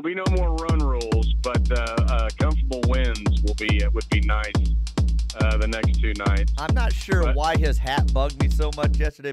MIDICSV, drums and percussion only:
0, 0, Header, 1, 2, 480
1, 0, Start_track
1, 0, Tempo, 428571
1, 292, Time_signature, 4, 2, 24, 8
1, 10195, End_track
2, 0, Start_track
2, 0, Title_t, "Drums"
2, 293, Note_on_c, 9, 36, 116
2, 293, Note_on_c, 9, 42, 84
2, 405, Note_off_c, 9, 36, 0
2, 405, Note_off_c, 9, 42, 0
2, 414, Note_on_c, 9, 42, 53
2, 526, Note_off_c, 9, 42, 0
2, 653, Note_on_c, 9, 42, 50
2, 765, Note_off_c, 9, 42, 0
2, 773, Note_on_c, 9, 36, 110
2, 773, Note_on_c, 9, 42, 85
2, 885, Note_off_c, 9, 36, 0
2, 885, Note_off_c, 9, 42, 0
2, 893, Note_on_c, 9, 42, 52
2, 1005, Note_off_c, 9, 42, 0
2, 1133, Note_on_c, 9, 42, 52
2, 1245, Note_off_c, 9, 42, 0
2, 1253, Note_on_c, 9, 36, 117
2, 1253, Note_on_c, 9, 42, 80
2, 1365, Note_off_c, 9, 36, 0
2, 1365, Note_off_c, 9, 42, 0
2, 1373, Note_on_c, 9, 42, 53
2, 1485, Note_off_c, 9, 42, 0
2, 1613, Note_on_c, 9, 42, 54
2, 1725, Note_off_c, 9, 42, 0
2, 1732, Note_on_c, 9, 42, 77
2, 1733, Note_on_c, 9, 36, 109
2, 1844, Note_off_c, 9, 42, 0
2, 1845, Note_off_c, 9, 36, 0
2, 1853, Note_on_c, 9, 42, 53
2, 1965, Note_off_c, 9, 42, 0
2, 1972, Note_on_c, 9, 42, 49
2, 2084, Note_off_c, 9, 42, 0
2, 2093, Note_on_c, 9, 42, 63
2, 2205, Note_off_c, 9, 42, 0
2, 2213, Note_on_c, 9, 36, 120
2, 2213, Note_on_c, 9, 42, 82
2, 2325, Note_off_c, 9, 36, 0
2, 2325, Note_off_c, 9, 42, 0
2, 2333, Note_on_c, 9, 42, 53
2, 2445, Note_off_c, 9, 42, 0
2, 2453, Note_on_c, 9, 42, 37
2, 2565, Note_off_c, 9, 42, 0
2, 2573, Note_on_c, 9, 42, 53
2, 2685, Note_off_c, 9, 42, 0
2, 2693, Note_on_c, 9, 36, 121
2, 2693, Note_on_c, 9, 42, 81
2, 2805, Note_off_c, 9, 36, 0
2, 2805, Note_off_c, 9, 42, 0
2, 2814, Note_on_c, 9, 42, 53
2, 2926, Note_off_c, 9, 42, 0
2, 3053, Note_on_c, 9, 42, 54
2, 3165, Note_off_c, 9, 42, 0
2, 3173, Note_on_c, 9, 36, 118
2, 3173, Note_on_c, 9, 42, 81
2, 3285, Note_off_c, 9, 36, 0
2, 3285, Note_off_c, 9, 42, 0
2, 3293, Note_on_c, 9, 42, 52
2, 3405, Note_off_c, 9, 42, 0
2, 3413, Note_on_c, 9, 42, 36
2, 3525, Note_off_c, 9, 42, 0
2, 3533, Note_on_c, 9, 42, 53
2, 3645, Note_off_c, 9, 42, 0
2, 3653, Note_on_c, 9, 36, 115
2, 3653, Note_on_c, 9, 42, 76
2, 3765, Note_off_c, 9, 36, 0
2, 3765, Note_off_c, 9, 42, 0
2, 3773, Note_on_c, 9, 42, 53
2, 3885, Note_off_c, 9, 42, 0
2, 3893, Note_on_c, 9, 42, 49
2, 4005, Note_off_c, 9, 42, 0
2, 4013, Note_on_c, 9, 42, 66
2, 4125, Note_off_c, 9, 42, 0
2, 4133, Note_on_c, 9, 36, 118
2, 4133, Note_on_c, 9, 42, 83
2, 4245, Note_off_c, 9, 36, 0
2, 4245, Note_off_c, 9, 42, 0
2, 4253, Note_on_c, 9, 42, 52
2, 4365, Note_off_c, 9, 42, 0
2, 4493, Note_on_c, 9, 42, 53
2, 4605, Note_off_c, 9, 42, 0
2, 4613, Note_on_c, 9, 36, 121
2, 4613, Note_on_c, 9, 42, 79
2, 4725, Note_off_c, 9, 36, 0
2, 4725, Note_off_c, 9, 42, 0
2, 4733, Note_on_c, 9, 42, 51
2, 4845, Note_off_c, 9, 42, 0
2, 4973, Note_on_c, 9, 42, 50
2, 5085, Note_off_c, 9, 42, 0
2, 5093, Note_on_c, 9, 36, 123
2, 5093, Note_on_c, 9, 42, 77
2, 5205, Note_off_c, 9, 36, 0
2, 5205, Note_off_c, 9, 42, 0
2, 5213, Note_on_c, 9, 42, 53
2, 5325, Note_off_c, 9, 42, 0
2, 5453, Note_on_c, 9, 42, 54
2, 5565, Note_off_c, 9, 42, 0
2, 5573, Note_on_c, 9, 36, 116
2, 5573, Note_on_c, 9, 42, 76
2, 5685, Note_off_c, 9, 36, 0
2, 5685, Note_off_c, 9, 42, 0
2, 5694, Note_on_c, 9, 42, 53
2, 5806, Note_off_c, 9, 42, 0
2, 5813, Note_on_c, 9, 42, 50
2, 5925, Note_off_c, 9, 42, 0
2, 5933, Note_on_c, 9, 42, 62
2, 6045, Note_off_c, 9, 42, 0
2, 6053, Note_on_c, 9, 36, 119
2, 6053, Note_on_c, 9, 42, 78
2, 6165, Note_off_c, 9, 36, 0
2, 6165, Note_off_c, 9, 42, 0
2, 6174, Note_on_c, 9, 42, 51
2, 6286, Note_off_c, 9, 42, 0
2, 6294, Note_on_c, 9, 42, 34
2, 6406, Note_off_c, 9, 42, 0
2, 6414, Note_on_c, 9, 42, 51
2, 6526, Note_off_c, 9, 42, 0
2, 6533, Note_on_c, 9, 36, 116
2, 6533, Note_on_c, 9, 42, 82
2, 6645, Note_off_c, 9, 36, 0
2, 6645, Note_off_c, 9, 42, 0
2, 6654, Note_on_c, 9, 42, 49
2, 6766, Note_off_c, 9, 42, 0
2, 6894, Note_on_c, 9, 42, 49
2, 7006, Note_off_c, 9, 42, 0
2, 7013, Note_on_c, 9, 36, 121
2, 7013, Note_on_c, 9, 42, 80
2, 7125, Note_off_c, 9, 36, 0
2, 7125, Note_off_c, 9, 42, 0
2, 7134, Note_on_c, 9, 42, 50
2, 7246, Note_off_c, 9, 42, 0
2, 7253, Note_on_c, 9, 42, 34
2, 7365, Note_off_c, 9, 42, 0
2, 7374, Note_on_c, 9, 42, 50
2, 7486, Note_off_c, 9, 42, 0
2, 7493, Note_on_c, 9, 36, 116
2, 7493, Note_on_c, 9, 42, 73
2, 7605, Note_off_c, 9, 36, 0
2, 7605, Note_off_c, 9, 42, 0
2, 7614, Note_on_c, 9, 42, 50
2, 7726, Note_off_c, 9, 42, 0
2, 7733, Note_on_c, 9, 42, 46
2, 7845, Note_off_c, 9, 42, 0
2, 7854, Note_on_c, 9, 42, 60
2, 7966, Note_off_c, 9, 42, 0
2, 7973, Note_on_c, 9, 36, 117
2, 7973, Note_on_c, 9, 42, 75
2, 8085, Note_off_c, 9, 36, 0
2, 8085, Note_off_c, 9, 42, 0
2, 8094, Note_on_c, 9, 42, 50
2, 8206, Note_off_c, 9, 42, 0
2, 8333, Note_on_c, 9, 42, 47
2, 8445, Note_off_c, 9, 42, 0
2, 8453, Note_on_c, 9, 36, 117
2, 8453, Note_on_c, 9, 42, 77
2, 8565, Note_off_c, 9, 36, 0
2, 8565, Note_off_c, 9, 42, 0
2, 8573, Note_on_c, 9, 42, 49
2, 8685, Note_off_c, 9, 42, 0
2, 8814, Note_on_c, 9, 42, 47
2, 8926, Note_off_c, 9, 42, 0
2, 8933, Note_on_c, 9, 36, 112
2, 8933, Note_on_c, 9, 42, 78
2, 9045, Note_off_c, 9, 36, 0
2, 9045, Note_off_c, 9, 42, 0
2, 9054, Note_on_c, 9, 42, 47
2, 9166, Note_off_c, 9, 42, 0
2, 9293, Note_on_c, 9, 42, 51
2, 9405, Note_off_c, 9, 42, 0
2, 9413, Note_on_c, 9, 36, 113
2, 9413, Note_on_c, 9, 42, 75
2, 9525, Note_off_c, 9, 36, 0
2, 9525, Note_off_c, 9, 42, 0
2, 9534, Note_on_c, 9, 42, 50
2, 9646, Note_off_c, 9, 42, 0
2, 9653, Note_on_c, 9, 42, 47
2, 9765, Note_off_c, 9, 42, 0
2, 9774, Note_on_c, 9, 42, 59
2, 9886, Note_off_c, 9, 42, 0
2, 9893, Note_on_c, 9, 36, 118
2, 9894, Note_on_c, 9, 42, 74
2, 10005, Note_off_c, 9, 36, 0
2, 10006, Note_off_c, 9, 42, 0
2, 10014, Note_on_c, 9, 42, 51
2, 10126, Note_off_c, 9, 42, 0
2, 10133, Note_on_c, 9, 42, 34
2, 10195, Note_off_c, 9, 42, 0
2, 10195, End_track
0, 0, End_of_file